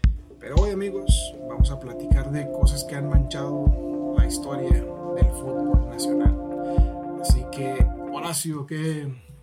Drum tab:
HH |xxxxxxxxxxxxxxxx|xxxxxxxxxxxxxxxx|xxxxxxxxxxxxxxxx|xxxxxxxxxxxxxxxx|
BD |o---o---o---o---|o---o---o---o---|o---o---o---o---|o---o---o---o---|